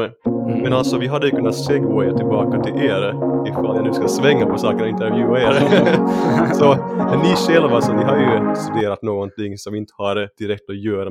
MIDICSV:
0, 0, Header, 1, 5, 480
1, 0, Start_track
1, 0, Key_signature, -5, "minor"
1, 0, Tempo, 472441
1, 265, Time_signature, 4, 2, 24, 8
1, 8946, End_track
2, 0, Start_track
2, 0, Title_t, "Supersaw synth"
2, 0, Program_c, 0, 81
2, 265, Note_on_c, 0, 60, 80
2, 265, Note_on_c, 0, 61, 70
2, 265, Note_on_c, 0, 65, 73
2, 265, Note_on_c, 0, 70, 72
2, 265, Note_on_c, 0, 72, 88
2, 468, Note_off_c, 0, 60, 0
2, 468, Note_off_c, 0, 61, 0
2, 468, Note_off_c, 0, 65, 0
2, 468, Note_off_c, 0, 70, 0
2, 468, Note_off_c, 0, 72, 0
2, 505, Note_on_c, 0, 70, 70
2, 506, Note_on_c, 0, 60, 79
2, 506, Note_on_c, 0, 61, 72
2, 506, Note_on_c, 0, 65, 71
2, 506, Note_on_c, 0, 72, 86
2, 837, Note_off_c, 0, 60, 0
2, 837, Note_off_c, 0, 61, 0
2, 837, Note_off_c, 0, 65, 0
2, 837, Note_off_c, 0, 70, 0
2, 837, Note_off_c, 0, 72, 0
2, 866, Note_on_c, 0, 60, 80
2, 866, Note_on_c, 0, 61, 75
2, 866, Note_on_c, 0, 65, 72
2, 866, Note_on_c, 0, 70, 72
2, 866, Note_on_c, 0, 73, 85
2, 992, Note_off_c, 0, 60, 0
2, 992, Note_off_c, 0, 61, 0
2, 992, Note_off_c, 0, 65, 0
2, 992, Note_off_c, 0, 70, 0
2, 992, Note_off_c, 0, 73, 0
2, 1346, Note_on_c, 0, 60, 86
2, 1346, Note_on_c, 0, 61, 78
2, 1346, Note_on_c, 0, 65, 76
2, 1346, Note_on_c, 0, 70, 80
2, 1346, Note_on_c, 0, 75, 90
2, 1548, Note_off_c, 0, 60, 0
2, 1548, Note_off_c, 0, 61, 0
2, 1548, Note_off_c, 0, 65, 0
2, 1548, Note_off_c, 0, 70, 0
2, 1548, Note_off_c, 0, 75, 0
2, 1706, Note_on_c, 0, 60, 73
2, 1706, Note_on_c, 0, 61, 68
2, 1706, Note_on_c, 0, 65, 69
2, 1706, Note_on_c, 0, 70, 66
2, 1706, Note_on_c, 0, 72, 77
2, 2037, Note_off_c, 0, 60, 0
2, 2037, Note_off_c, 0, 61, 0
2, 2037, Note_off_c, 0, 65, 0
2, 2037, Note_off_c, 0, 70, 0
2, 2037, Note_off_c, 0, 72, 0
2, 2066, Note_on_c, 0, 60, 67
2, 2066, Note_on_c, 0, 61, 63
2, 2066, Note_on_c, 0, 65, 62
2, 2066, Note_on_c, 0, 70, 63
2, 2066, Note_on_c, 0, 72, 73
2, 2157, Note_off_c, 0, 60, 0
2, 2157, Note_off_c, 0, 61, 0
2, 2157, Note_off_c, 0, 65, 0
2, 2157, Note_off_c, 0, 70, 0
2, 2157, Note_off_c, 0, 72, 0
2, 2186, Note_on_c, 0, 60, 78
2, 2186, Note_on_c, 0, 65, 73
2, 2186, Note_on_c, 0, 70, 72
2, 2186, Note_on_c, 0, 72, 90
2, 2187, Note_on_c, 0, 61, 73
2, 2388, Note_off_c, 0, 60, 0
2, 2388, Note_off_c, 0, 61, 0
2, 2388, Note_off_c, 0, 65, 0
2, 2388, Note_off_c, 0, 70, 0
2, 2388, Note_off_c, 0, 72, 0
2, 2426, Note_on_c, 0, 60, 77
2, 2426, Note_on_c, 0, 65, 72
2, 2426, Note_on_c, 0, 70, 72
2, 2426, Note_on_c, 0, 72, 81
2, 2427, Note_on_c, 0, 61, 75
2, 2757, Note_off_c, 0, 60, 0
2, 2757, Note_off_c, 0, 61, 0
2, 2757, Note_off_c, 0, 65, 0
2, 2757, Note_off_c, 0, 70, 0
2, 2757, Note_off_c, 0, 72, 0
2, 2786, Note_on_c, 0, 60, 78
2, 2786, Note_on_c, 0, 61, 74
2, 2786, Note_on_c, 0, 65, 72
2, 2786, Note_on_c, 0, 70, 73
2, 2786, Note_on_c, 0, 73, 90
2, 2912, Note_off_c, 0, 60, 0
2, 2912, Note_off_c, 0, 61, 0
2, 2912, Note_off_c, 0, 65, 0
2, 2912, Note_off_c, 0, 70, 0
2, 2912, Note_off_c, 0, 73, 0
2, 3266, Note_on_c, 0, 60, 82
2, 3266, Note_on_c, 0, 61, 79
2, 3266, Note_on_c, 0, 65, 78
2, 3266, Note_on_c, 0, 70, 81
2, 3266, Note_on_c, 0, 75, 94
2, 3468, Note_off_c, 0, 60, 0
2, 3468, Note_off_c, 0, 61, 0
2, 3468, Note_off_c, 0, 65, 0
2, 3468, Note_off_c, 0, 70, 0
2, 3468, Note_off_c, 0, 75, 0
2, 3626, Note_on_c, 0, 60, 76
2, 3626, Note_on_c, 0, 61, 69
2, 3626, Note_on_c, 0, 70, 69
2, 3627, Note_on_c, 0, 65, 65
2, 3627, Note_on_c, 0, 72, 83
2, 3957, Note_off_c, 0, 60, 0
2, 3957, Note_off_c, 0, 61, 0
2, 3957, Note_off_c, 0, 65, 0
2, 3957, Note_off_c, 0, 70, 0
2, 3957, Note_off_c, 0, 72, 0
2, 3986, Note_on_c, 0, 60, 67
2, 3986, Note_on_c, 0, 61, 63
2, 3986, Note_on_c, 0, 65, 60
2, 3986, Note_on_c, 0, 70, 65
2, 3986, Note_on_c, 0, 72, 73
2, 4077, Note_off_c, 0, 60, 0
2, 4077, Note_off_c, 0, 61, 0
2, 4077, Note_off_c, 0, 65, 0
2, 4077, Note_off_c, 0, 70, 0
2, 4077, Note_off_c, 0, 72, 0
2, 4107, Note_on_c, 0, 58, 80
2, 4107, Note_on_c, 0, 61, 75
2, 4107, Note_on_c, 0, 66, 75
2, 4107, Note_on_c, 0, 68, 75
2, 4107, Note_on_c, 0, 70, 91
2, 4308, Note_off_c, 0, 58, 0
2, 4308, Note_off_c, 0, 70, 0
2, 4309, Note_off_c, 0, 61, 0
2, 4309, Note_off_c, 0, 66, 0
2, 4309, Note_off_c, 0, 68, 0
2, 4346, Note_on_c, 0, 61, 70
2, 4346, Note_on_c, 0, 66, 70
2, 4346, Note_on_c, 0, 68, 72
2, 4346, Note_on_c, 0, 70, 84
2, 4347, Note_on_c, 0, 58, 77
2, 4677, Note_off_c, 0, 58, 0
2, 4677, Note_off_c, 0, 61, 0
2, 4677, Note_off_c, 0, 66, 0
2, 4677, Note_off_c, 0, 68, 0
2, 4677, Note_off_c, 0, 70, 0
2, 4706, Note_on_c, 0, 58, 80
2, 4706, Note_on_c, 0, 61, 74
2, 4706, Note_on_c, 0, 66, 76
2, 4706, Note_on_c, 0, 68, 75
2, 4706, Note_on_c, 0, 73, 88
2, 4832, Note_off_c, 0, 58, 0
2, 4832, Note_off_c, 0, 61, 0
2, 4832, Note_off_c, 0, 66, 0
2, 4832, Note_off_c, 0, 68, 0
2, 4832, Note_off_c, 0, 73, 0
2, 5186, Note_on_c, 0, 58, 87
2, 5186, Note_on_c, 0, 61, 79
2, 5186, Note_on_c, 0, 66, 78
2, 5186, Note_on_c, 0, 68, 77
2, 5186, Note_on_c, 0, 75, 96
2, 5388, Note_off_c, 0, 58, 0
2, 5388, Note_off_c, 0, 61, 0
2, 5388, Note_off_c, 0, 66, 0
2, 5388, Note_off_c, 0, 68, 0
2, 5388, Note_off_c, 0, 75, 0
2, 5546, Note_on_c, 0, 58, 77
2, 5546, Note_on_c, 0, 61, 71
2, 5546, Note_on_c, 0, 66, 68
2, 5546, Note_on_c, 0, 68, 70
2, 5546, Note_on_c, 0, 70, 80
2, 5877, Note_off_c, 0, 58, 0
2, 5877, Note_off_c, 0, 61, 0
2, 5877, Note_off_c, 0, 66, 0
2, 5877, Note_off_c, 0, 68, 0
2, 5877, Note_off_c, 0, 70, 0
2, 5906, Note_on_c, 0, 58, 72
2, 5906, Note_on_c, 0, 61, 64
2, 5906, Note_on_c, 0, 66, 65
2, 5906, Note_on_c, 0, 68, 63
2, 5906, Note_on_c, 0, 70, 78
2, 5997, Note_off_c, 0, 58, 0
2, 5997, Note_off_c, 0, 61, 0
2, 5997, Note_off_c, 0, 66, 0
2, 5997, Note_off_c, 0, 68, 0
2, 5997, Note_off_c, 0, 70, 0
2, 6026, Note_on_c, 0, 58, 81
2, 6026, Note_on_c, 0, 61, 77
2, 6026, Note_on_c, 0, 66, 76
2, 6026, Note_on_c, 0, 68, 76
2, 6026, Note_on_c, 0, 70, 86
2, 6228, Note_off_c, 0, 58, 0
2, 6228, Note_off_c, 0, 61, 0
2, 6228, Note_off_c, 0, 66, 0
2, 6228, Note_off_c, 0, 68, 0
2, 6228, Note_off_c, 0, 70, 0
2, 6265, Note_on_c, 0, 61, 73
2, 6265, Note_on_c, 0, 68, 73
2, 6265, Note_on_c, 0, 70, 88
2, 6266, Note_on_c, 0, 58, 75
2, 6266, Note_on_c, 0, 66, 69
2, 6597, Note_off_c, 0, 58, 0
2, 6597, Note_off_c, 0, 61, 0
2, 6597, Note_off_c, 0, 66, 0
2, 6597, Note_off_c, 0, 68, 0
2, 6597, Note_off_c, 0, 70, 0
2, 6626, Note_on_c, 0, 58, 81
2, 6626, Note_on_c, 0, 61, 73
2, 6626, Note_on_c, 0, 66, 75
2, 6626, Note_on_c, 0, 68, 72
2, 6626, Note_on_c, 0, 73, 90
2, 6752, Note_off_c, 0, 58, 0
2, 6752, Note_off_c, 0, 61, 0
2, 6752, Note_off_c, 0, 66, 0
2, 6752, Note_off_c, 0, 68, 0
2, 6752, Note_off_c, 0, 73, 0
2, 7105, Note_on_c, 0, 61, 77
2, 7105, Note_on_c, 0, 68, 81
2, 7106, Note_on_c, 0, 58, 81
2, 7106, Note_on_c, 0, 66, 78
2, 7106, Note_on_c, 0, 75, 100
2, 7202, Note_off_c, 0, 58, 0
2, 7202, Note_off_c, 0, 61, 0
2, 7202, Note_off_c, 0, 66, 0
2, 7202, Note_off_c, 0, 68, 0
2, 7202, Note_off_c, 0, 75, 0
2, 7226, Note_on_c, 0, 58, 88
2, 7226, Note_on_c, 0, 61, 75
2, 7226, Note_on_c, 0, 66, 81
2, 7226, Note_on_c, 0, 68, 81
2, 7226, Note_on_c, 0, 73, 97
2, 7557, Note_off_c, 0, 58, 0
2, 7557, Note_off_c, 0, 61, 0
2, 7557, Note_off_c, 0, 66, 0
2, 7557, Note_off_c, 0, 68, 0
2, 7557, Note_off_c, 0, 73, 0
2, 7586, Note_on_c, 0, 58, 92
2, 7586, Note_on_c, 0, 61, 86
2, 7586, Note_on_c, 0, 66, 87
2, 7586, Note_on_c, 0, 68, 87
2, 7586, Note_on_c, 0, 73, 105
2, 7917, Note_off_c, 0, 58, 0
2, 7917, Note_off_c, 0, 61, 0
2, 7917, Note_off_c, 0, 66, 0
2, 7917, Note_off_c, 0, 68, 0
2, 7917, Note_off_c, 0, 73, 0
2, 7946, Note_on_c, 0, 56, 80
2, 7946, Note_on_c, 0, 60, 71
2, 7946, Note_on_c, 0, 63, 77
2, 7946, Note_on_c, 0, 68, 75
2, 7946, Note_on_c, 0, 72, 91
2, 8148, Note_off_c, 0, 56, 0
2, 8148, Note_off_c, 0, 60, 0
2, 8148, Note_off_c, 0, 63, 0
2, 8148, Note_off_c, 0, 68, 0
2, 8148, Note_off_c, 0, 72, 0
2, 8186, Note_on_c, 0, 56, 78
2, 8186, Note_on_c, 0, 60, 72
2, 8186, Note_on_c, 0, 63, 71
2, 8186, Note_on_c, 0, 68, 73
2, 8186, Note_on_c, 0, 70, 85
2, 8517, Note_off_c, 0, 56, 0
2, 8517, Note_off_c, 0, 60, 0
2, 8517, Note_off_c, 0, 63, 0
2, 8517, Note_off_c, 0, 68, 0
2, 8517, Note_off_c, 0, 70, 0
2, 8545, Note_on_c, 0, 60, 70
2, 8545, Note_on_c, 0, 68, 75
2, 8546, Note_on_c, 0, 56, 82
2, 8546, Note_on_c, 0, 63, 78
2, 8546, Note_on_c, 0, 75, 90
2, 8672, Note_off_c, 0, 56, 0
2, 8672, Note_off_c, 0, 60, 0
2, 8672, Note_off_c, 0, 63, 0
2, 8672, Note_off_c, 0, 68, 0
2, 8672, Note_off_c, 0, 75, 0
2, 8946, End_track
3, 0, Start_track
3, 0, Title_t, "String section"
3, 0, Program_c, 1, 48
3, 266, Note_on_c, 1, 49, 67
3, 266, Note_on_c, 1, 70, 77
3, 266, Note_on_c, 1, 72, 66
3, 2167, Note_off_c, 1, 72, 0
3, 4067, Note_off_c, 1, 49, 0
3, 4068, Note_off_c, 1, 70, 0
3, 4106, Note_on_c, 1, 54, 69
3, 4106, Note_on_c, 1, 58, 66
3, 4107, Note_on_c, 1, 68, 75
3, 6007, Note_off_c, 1, 68, 0
3, 6025, Note_on_c, 1, 70, 79
3, 7908, Note_off_c, 1, 54, 0
3, 7908, Note_off_c, 1, 58, 0
3, 7926, Note_off_c, 1, 70, 0
3, 7946, Note_on_c, 1, 51, 71
3, 7946, Note_on_c, 1, 60, 67
3, 7946, Note_on_c, 1, 68, 79
3, 8946, Note_off_c, 1, 51, 0
3, 8946, Note_off_c, 1, 60, 0
3, 8946, Note_off_c, 1, 68, 0
3, 8946, End_track
4, 0, Start_track
4, 0, Title_t, "Steel-string acoustic guitar"
4, 0, Program_c, 2, 25
4, 258, Note_on_c, 2, 46, 75
4, 263, Note_on_c, 2, 58, 71
4, 267, Note_on_c, 2, 60, 70
4, 268, Note_on_c, 2, 61, 71
4, 271, Note_on_c, 2, 65, 89
4, 593, Note_off_c, 2, 46, 0
4, 595, Note_off_c, 2, 58, 0
4, 596, Note_off_c, 2, 60, 0
4, 598, Note_off_c, 2, 61, 0
4, 600, Note_off_c, 2, 65, 0
4, 618, Note_on_c, 2, 46, 74
4, 625, Note_on_c, 2, 58, 67
4, 626, Note_on_c, 2, 60, 65
4, 628, Note_on_c, 2, 61, 64
4, 631, Note_on_c, 2, 63, 80
4, 752, Note_off_c, 2, 46, 0
4, 753, Note_off_c, 2, 58, 0
4, 755, Note_off_c, 2, 60, 0
4, 756, Note_off_c, 2, 61, 0
4, 758, Note_off_c, 2, 63, 0
4, 2177, Note_on_c, 2, 46, 80
4, 2187, Note_on_c, 2, 58, 73
4, 2187, Note_on_c, 2, 60, 74
4, 2188, Note_on_c, 2, 61, 76
4, 2192, Note_on_c, 2, 65, 87
4, 2514, Note_off_c, 2, 46, 0
4, 2515, Note_off_c, 2, 58, 0
4, 2517, Note_off_c, 2, 60, 0
4, 2518, Note_off_c, 2, 61, 0
4, 2520, Note_off_c, 2, 65, 0
4, 2538, Note_on_c, 2, 46, 75
4, 2545, Note_on_c, 2, 58, 68
4, 2546, Note_on_c, 2, 60, 63
4, 2548, Note_on_c, 2, 61, 67
4, 2552, Note_on_c, 2, 63, 79
4, 2672, Note_off_c, 2, 46, 0
4, 2673, Note_off_c, 2, 58, 0
4, 2675, Note_off_c, 2, 60, 0
4, 2676, Note_off_c, 2, 61, 0
4, 2678, Note_off_c, 2, 63, 0
4, 4100, Note_on_c, 2, 56, 83
4, 4104, Note_on_c, 2, 58, 73
4, 4110, Note_on_c, 2, 61, 69
4, 4112, Note_on_c, 2, 66, 87
4, 4434, Note_off_c, 2, 56, 0
4, 4436, Note_off_c, 2, 58, 0
4, 4438, Note_off_c, 2, 61, 0
4, 4440, Note_off_c, 2, 66, 0
4, 4460, Note_on_c, 2, 56, 71
4, 4463, Note_on_c, 2, 58, 66
4, 4470, Note_on_c, 2, 61, 66
4, 4472, Note_on_c, 2, 63, 81
4, 4592, Note_off_c, 2, 56, 0
4, 4594, Note_off_c, 2, 58, 0
4, 4596, Note_off_c, 2, 61, 0
4, 4598, Note_off_c, 2, 63, 0
4, 6019, Note_on_c, 2, 56, 80
4, 6023, Note_on_c, 2, 58, 69
4, 6026, Note_on_c, 2, 61, 73
4, 6035, Note_on_c, 2, 66, 86
4, 6354, Note_off_c, 2, 56, 0
4, 6356, Note_off_c, 2, 58, 0
4, 6358, Note_off_c, 2, 61, 0
4, 6360, Note_off_c, 2, 66, 0
4, 6379, Note_on_c, 2, 56, 72
4, 6384, Note_on_c, 2, 58, 70
4, 6389, Note_on_c, 2, 61, 64
4, 6392, Note_on_c, 2, 63, 83
4, 6512, Note_off_c, 2, 56, 0
4, 6514, Note_off_c, 2, 58, 0
4, 6516, Note_off_c, 2, 61, 0
4, 6518, Note_off_c, 2, 63, 0
4, 7214, Note_on_c, 2, 56, 65
4, 7222, Note_on_c, 2, 58, 59
4, 7230, Note_on_c, 2, 61, 60
4, 7238, Note_on_c, 2, 70, 75
4, 7911, Note_off_c, 2, 56, 0
4, 7915, Note_off_c, 2, 58, 0
4, 7919, Note_off_c, 2, 61, 0
4, 7923, Note_off_c, 2, 70, 0
4, 7939, Note_on_c, 2, 44, 82
4, 7944, Note_on_c, 2, 56, 69
4, 7944, Note_on_c, 2, 60, 71
4, 7951, Note_on_c, 2, 63, 70
4, 7952, Note_on_c, 2, 68, 89
4, 8274, Note_off_c, 2, 44, 0
4, 8275, Note_off_c, 2, 56, 0
4, 8277, Note_off_c, 2, 60, 0
4, 8278, Note_off_c, 2, 63, 0
4, 8280, Note_off_c, 2, 68, 0
4, 8298, Note_on_c, 2, 44, 76
4, 8305, Note_on_c, 2, 60, 67
4, 8307, Note_on_c, 2, 56, 66
4, 8310, Note_on_c, 2, 63, 69
4, 8312, Note_on_c, 2, 66, 80
4, 8432, Note_off_c, 2, 44, 0
4, 8434, Note_off_c, 2, 56, 0
4, 8435, Note_off_c, 2, 60, 0
4, 8437, Note_off_c, 2, 63, 0
4, 8438, Note_off_c, 2, 66, 0
4, 8946, End_track
5, 0, Start_track
5, 0, Title_t, "Drums"
5, 745, Note_on_c, 9, 39, 105
5, 847, Note_off_c, 9, 39, 0
5, 1705, Note_on_c, 9, 39, 112
5, 1807, Note_off_c, 9, 39, 0
5, 2665, Note_on_c, 9, 39, 114
5, 2767, Note_off_c, 9, 39, 0
5, 3625, Note_on_c, 9, 39, 113
5, 3727, Note_off_c, 9, 39, 0
5, 4585, Note_on_c, 9, 39, 110
5, 4687, Note_off_c, 9, 39, 0
5, 5545, Note_on_c, 9, 39, 114
5, 5647, Note_off_c, 9, 39, 0
5, 6505, Note_on_c, 9, 39, 109
5, 6607, Note_off_c, 9, 39, 0
5, 7465, Note_on_c, 9, 39, 111
5, 7567, Note_off_c, 9, 39, 0
5, 8425, Note_on_c, 9, 39, 105
5, 8527, Note_off_c, 9, 39, 0
5, 8946, End_track
0, 0, End_of_file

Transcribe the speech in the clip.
Mm. Men alltså vi hade ju kunnat segwaya tillbaka till er ifall jag nu ska svänga på saker och intervjua er. så ni själva, så ni har ju studerat någonting som inte har direkt att göra